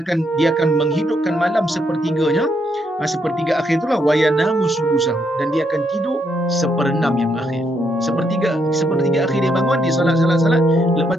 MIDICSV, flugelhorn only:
0, 0, Header, 1, 2, 480
1, 0, Start_track
1, 0, Tempo, 758534
1, 114, Time_signature, 4, 2, 24, 8
1, 4434, Tempo, 750000
1, 7075, End_track
2, 0, Start_track
2, 0, Title_t, "Flugelhorn"
2, 0, Program_c, 0, 56
2, 116, Note_on_c, 0, 70, 70
2, 588, Note_on_c, 0, 63, 64
2, 597, Note_off_c, 0, 70, 0
2, 827, Note_on_c, 0, 65, 66
2, 837, Note_off_c, 0, 63, 0
2, 1068, Note_off_c, 0, 65, 0
2, 1071, Note_on_c, 0, 63, 63
2, 1318, Note_on_c, 0, 70, 63
2, 1328, Note_off_c, 0, 63, 0
2, 1555, Note_on_c, 0, 68, 69
2, 1565, Note_off_c, 0, 70, 0
2, 1787, Note_off_c, 0, 68, 0
2, 1791, Note_on_c, 0, 66, 65
2, 2037, Note_on_c, 0, 65, 66
2, 2047, Note_off_c, 0, 66, 0
2, 2516, Note_off_c, 0, 65, 0
2, 2520, Note_on_c, 0, 69, 71
2, 2989, Note_off_c, 0, 69, 0
2, 3004, Note_on_c, 0, 70, 68
2, 3235, Note_off_c, 0, 70, 0
2, 3244, Note_on_c, 0, 72, 64
2, 3474, Note_off_c, 0, 72, 0
2, 3482, Note_on_c, 0, 73, 70
2, 3947, Note_off_c, 0, 73, 0
2, 3960, Note_on_c, 0, 72, 58
2, 4191, Note_off_c, 0, 72, 0
2, 4197, Note_on_c, 0, 68, 58
2, 4728, Note_off_c, 0, 68, 0
2, 4917, Note_on_c, 0, 73, 60
2, 5370, Note_off_c, 0, 73, 0
2, 5396, Note_on_c, 0, 70, 66
2, 5865, Note_off_c, 0, 70, 0
2, 5879, Note_on_c, 0, 72, 64
2, 6346, Note_off_c, 0, 72, 0
2, 6356, Note_on_c, 0, 72, 63
2, 6590, Note_off_c, 0, 72, 0
2, 6599, Note_on_c, 0, 70, 63
2, 6831, Note_off_c, 0, 70, 0
2, 6836, Note_on_c, 0, 68, 61
2, 7075, Note_off_c, 0, 68, 0
2, 7075, End_track
0, 0, End_of_file